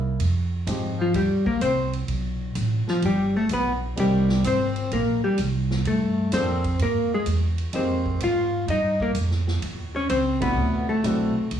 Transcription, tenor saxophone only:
0.98 1.13 F3 medium
1.16 1.45 G3 medium
1.48 1.61 A#3 medium
1.64 1.92 C4 medium
2.88 3.02 F3 medium
3.05 3.34 G3 medium
3.36 3.50 A3 medium
3.52 3.81 B3 medium
3.99 4.42 G3 medium
4.44 4.88 C4 medium
4.93 5.22 A#3 medium
5.24 5.38 G3 medium
5.88 6.31 A3 medium
6.35 6.78 C4 medium
6.81 7.10 A#3 medium
7.14 7.27 G#3 medium
7.76 8.19 C4 medium
8.22 8.66 F4 medium
8.68 8.98 D#4 medium
9.00 9.15 A#3 medium
9.95 10.09 C#4 medium
10.10 10.39 C4 medium
10.41 10.85 B3 medium
10.89 11.47 A3 medium

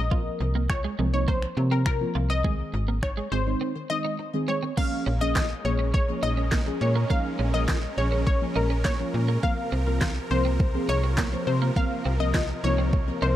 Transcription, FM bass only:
0.00 0.30 A#1 loud
0.40 0.88 C2 medium
0.99 1.46 C2 medium
1.57 2.04 C3 loud
2.15 2.63 C2 loud
2.74 3.21 G#1 loud
3.32 3.55 G#1 medium
5.07 5.54 A#1 medium
5.65 6.12 A#1 medium
6.23 6.70 A#1 medium
6.81 7.05 A#2 loud
7.39 7.87 A#1 loud
7.98 8.45 A#1 medium
8.56 9.03 A#1 medium
9.14 9.38 A#2 loud
9.72 10.20 C2 medium
10.31 10.78 C2 medium
10.89 11.36 C2 medium
11.47 11.71 C3 loud
12.06 12.53 C2 loud
12.64 13.11 C2 medium
13.22 13.36 C2 medium

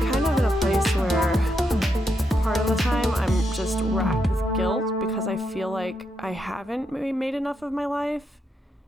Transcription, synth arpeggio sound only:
0.01 0.10 A3 loud
0.01 0.10 A4 medium
0.13 0.25 A3 medium
0.13 0.25 A4 medium
0.37 0.43 D4 loud
0.37 0.43 D5 medium
0.62 0.73 F4 loud
0.62 0.73 F5 medium
0.74 0.82 A3 medium
0.74 0.82 A4 medium
0.86 0.91 A4 medium
0.86 0.91 A5 medium
0.98 1.09 F4 medium
0.98 1.09 F5 medium
1.10 1.22 A3 medium
1.10 1.22 A4 medium
1.34 1.39 A3 loud
1.34 1.39 A4 medium
1.46 1.55 A4 medium
1.46 1.55 A5 medium
1.58 1.70 F4 loud
1.58 1.70 F5 medium
1.71 1.76 A3 medium
1.71 1.76 A4 medium
1.83 1.91 D4 medium
1.83 1.91 D5 medium
1.95 2.03 A3 loud
1.95 2.03 A4 medium
2.07 2.18 A3 medium
2.07 2.18 A4 medium
2.31 2.36 D4 loud
2.31 2.36 D5 medium
2.55 2.64 A4 loud
2.55 2.64 A5 medium
2.67 2.76 A3 medium
2.67 2.76 A4 medium
2.79 2.91 A5 loud
2.79 2.91 A6 medium
2.91 3.03 D4 loud
2.91 3.03 D5 medium
3.04 3.12 A4 medium
3.04 3.12 A5 medium
3.28 3.50 A3 loud

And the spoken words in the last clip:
kind of in a place where part of the time I'm just racked with guilt because I feel like I haven't made enough of my life